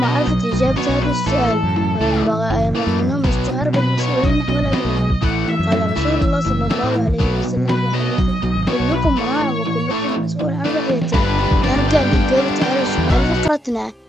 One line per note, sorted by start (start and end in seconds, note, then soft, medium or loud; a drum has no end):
0.00 0.18 B2 medium
0.00 0.26 B2 medium
0.00 0.26 F#3 medium
0.00 0.27 B3 medium
0.00 0.73 D#5 medium
0.27 0.38 B1 medium
0.27 0.50 B2 medium
0.27 0.50 F#3 medium
0.52 0.63 B1 medium
0.52 0.75 B2 medium
0.52 0.75 F#3 medium
0.64 0.75 G#1 medium
0.77 1.00 B2 medium
0.77 1.01 F#3 medium
0.77 1.01 B3 medium
0.77 1.03 C#5 medium
0.89 1.10 B1 medium
1.02 1.24 B2 medium
1.02 1.24 F#3 medium
1.02 1.25 B4 medium
1.26 1.47 A1 medium
1.26 1.50 A2 medium
1.26 1.50 E3 medium
1.26 1.50 A3 medium
1.26 2.21 A4 medium
1.51 1.74 A2 medium
1.51 1.74 E3 medium
1.63 1.94 F#2 medium
1.76 1.98 A2 medium
1.76 1.99 E3 medium
2.00 2.21 C#2 medium
2.00 2.24 A2 medium
2.00 2.24 E3 medium
2.00 2.25 A3 medium
2.25 2.48 A2 medium
2.25 2.48 E3 medium
2.50 2.71 F#1 medium
2.50 2.73 A2 medium
2.50 2.73 E3 medium
2.75 2.98 A2 medium
2.75 2.98 E3 medium
2.75 2.99 A3 medium
2.87 3.08 F#2 medium
2.99 3.22 A2 medium
2.99 3.22 E3 medium
3.24 3.45 B1 medium
3.24 3.47 B2 medium
3.24 3.48 F#3 medium
3.24 3.48 B3 medium
3.24 kick medium
3.24 closed hi-hat medium
3.49 3.71 B2 medium
3.49 3.72 F#3 medium
3.49 closed hi-hat medium
3.61 4.13 B2 medium
3.73 3.96 B2 medium
3.73 3.96 F#3 medium
3.73 3.98 B4 medium
3.73 snare medium
3.73 closed hi-hat medium
3.98 4.21 B2 medium
3.98 4.22 F#3 medium
3.98 4.22 B3 medium
3.98 4.24 C#5 medium
3.98 closed hi-hat medium
4.23 4.34 B1 medium
4.23 4.45 B2 medium
4.23 4.46 F#3 medium
4.23 4.48 D#5 medium
4.23 kick medium
4.23 closed hi-hat medium
4.48 4.58 B1 medium
4.48 4.70 B2 medium
4.48 4.70 F#3 medium
4.48 5.25 D#5 medium
4.48 closed hi-hat medium
4.61 4.71 G#1 medium
4.72 4.96 B2 medium
4.72 4.96 F#3 medium
4.72 4.97 B3 medium
4.72 snare loud
4.72 closed hi-hat medium
4.85 5.06 B1 medium
4.97 5.20 B2 medium
4.97 5.20 F#3 medium
4.97 closed hi-hat medium
5.10 kick medium
5.22 5.43 A1 medium
5.22 5.45 A2 medium
5.22 5.46 E3 medium
5.22 5.46 A3 medium
5.22 5.49 F#5 medium
5.22 kick medium
5.22 closed hi-hat medium
5.47 5.69 A2 medium
5.47 5.69 E3 medium
5.47 6.92 E5 medium
5.47 closed hi-hat medium
5.59 5.90 F#2 medium
5.72 5.94 A2 medium
5.72 5.94 E3 medium
5.72 snare medium
5.72 closed hi-hat medium
5.96 6.17 C#2 medium
5.96 6.19 A2 medium
5.96 6.20 E3 medium
5.96 6.20 A3 medium
5.96 closed hi-hat medium
6.21 6.43 A2 medium
6.21 6.43 E3 medium
6.21 kick medium
6.21 closed hi-hat medium
6.46 6.67 F#1 medium
6.46 6.68 A2 medium
6.46 6.68 E3 medium
6.46 closed hi-hat medium
6.70 6.94 A2 medium
6.70 6.94 E3 medium
6.70 6.94 A3 medium
6.70 snare loud
6.70 closed hi-hat medium
6.83 7.04 A2 medium
6.95 7.18 A2 medium
6.95 7.18 E3 medium
6.95 closed hi-hat medium
7.08 kick medium
7.20 7.41 B1 medium
7.20 7.43 B2 medium
7.20 7.44 F#3 medium
7.20 7.44 B3 medium
7.20 kick medium
7.20 closed hi-hat medium
7.44 7.67 B2 medium
7.44 7.67 F#3 medium
7.44 closed hi-hat soft
7.57 8.09 B2 medium
7.69 7.91 B2 medium
7.69 7.91 F#3 medium
7.69 7.95 B4 medium
7.69 snare medium
7.69 closed hi-hat medium
7.93 8.17 B2 medium
7.93 8.17 F#3 medium
7.93 8.18 B3 medium
7.93 8.68 D#5 medium
7.93 closed hi-hat medium
8.18 8.29 B1 medium
8.18 8.41 B2 medium
8.18 8.41 F#3 medium
8.18 kick medium
8.18 closed hi-hat medium
8.43 8.53 B1 medium
8.43 8.66 B2 medium
8.43 8.66 F#3 medium
8.43 closed hi-hat medium
8.55 8.66 G#1 medium
8.67 8.91 B2 medium
8.67 8.91 F#3 medium
8.67 8.92 B3 medium
8.67 8.91 C#5 medium
8.67 snare medium
8.67 closed hi-hat medium
8.80 9.01 B1 medium
8.91 9.15 B2 medium
8.91 9.15 F#3 medium
8.91 9.16 B4 medium
8.91 closed hi-hat medium
9.04 kick medium
9.17 9.40 A2 medium
9.17 9.41 E3 medium
9.17 9.41 A3 medium
9.17 10.12 C#5 medium
9.42 9.64 A2 medium
9.42 9.64 E3 medium
9.67 9.89 A2 medium
9.67 9.89 E3 medium
9.91 10.14 A2 medium
9.91 10.15 E3 medium
9.91 10.15 A3 medium
10.16 10.38 A2 medium
10.16 10.38 E3 medium
10.40 10.63 A2 medium
10.40 10.63 E3 medium
10.65 10.88 A2 medium
10.65 10.88 E3 medium
10.65 10.89 A3 medium
10.65 snare soft
10.89 11.12 A2 medium
10.89 11.12 E3 medium
10.89 snare medium
11.02 snare medium
11.13 11.45 G1 loud
11.13 11.37 G2 loud
11.13 11.61 G2 medium
11.13 11.38 D3 loud
11.13 11.62 D3 loud
11.13 11.38 G3 loud
11.13 11.41 G3 medium
11.13 11.40 B3 medium
11.13 11.39 D4 loud
11.13 11.59 B4 medium
11.13 kick loud
11.13 open hi-hat medium
11.13 crash loud
11.17 11.37 G4 loud
11.38 11.61 G2 medium
11.38 11.62 D3 medium
11.38 11.62 G3 medium
11.38 11.63 G3 medium
11.38 11.65 B3 medium
11.38 11.64 D4 medium
11.38 11.65 G4 medium
11.38 open hi-hat medium
11.51 11.61 E1 medium
11.51 kick medium
11.62 11.74 G1 medium
11.62 11.86 G2 medium
11.62 12.61 G2 medium
11.62 11.87 D3 medium
11.62 12.61 D3 medium
11.62 11.87 G3 loud
11.62 12.39 G3 medium
11.62 12.38 B3 medium
11.62 12.37 D4 loud
11.62 11.85 D5 medium
11.62 snare loud
11.62 open hi-hat medium
11.66 12.35 G4 loud
11.75 11.96 G1 medium
11.87 12.10 G2 medium
11.87 12.11 D3 medium
11.87 12.11 G3 medium
11.87 12.36 G3 medium
11.87 12.36 B3 medium
11.87 12.35 D4 medium
11.87 12.33 G5 loud
11.87 open hi-hat medium
12.00 12.21 G2 medium
12.11 12.35 G2 medium
12.11 12.36 D3 loud
12.11 12.36 G3 medium
12.11 kick loud
12.11 open hi-hat medium
12.36 12.59 G2 medium
12.36 12.60 D3 medium
12.36 12.60 G3 medium
12.36 12.59 G3 medium
12.36 12.60 B3 medium
12.36 12.61 D4 medium
12.36 12.62 G4 medium
12.36 open hi-hat medium
12.60 13.08 G2 medium
12.60 12.84 G2 medium
12.60 13.08 D3 loud
12.60 12.84 D3 loud
12.60 12.87 G3 medium
12.60 12.85 G3 loud
12.60 12.87 B3 medium
12.60 12.86 D4 medium
12.60 12.84 G4 medium
12.60 13.10 G5 medium
12.60 snare loud
12.60 open hi-hat medium
12.85 13.08 G2 medium
12.85 13.09 D3 medium
12.85 13.09 G3 medium
12.85 13.10 G3 medium
12.85 13.10 B3 medium
12.85 13.09 D4 medium
12.85 13.09 G4 medium
12.85 open hi-hat medium
12.98 13.08 E2 medium
13.09 13.41 B1 loud
13.09 13.32 B2 medium
13.09 13.48 B2 medium
13.09 13.34 F#3 loud
13.09 13.48 F#3 loud
13.09 13.33 B3 loud
13.09 13.36 B3 medium
13.09 13.35 D#4 medium
13.09 13.34 F#4 loud
13.09 13.48 F#5 loud
13.09 kick loud
13.09 open hi-hat medium
13.33 13.48 B2 medium
13.33 13.48 F#3 medium
13.33 13.48 B3 medium
13.33 13.48 D#4 medium
13.33 13.48 F#4 medium
13.33 open hi-hat medium
13.37 13.48 B3 medium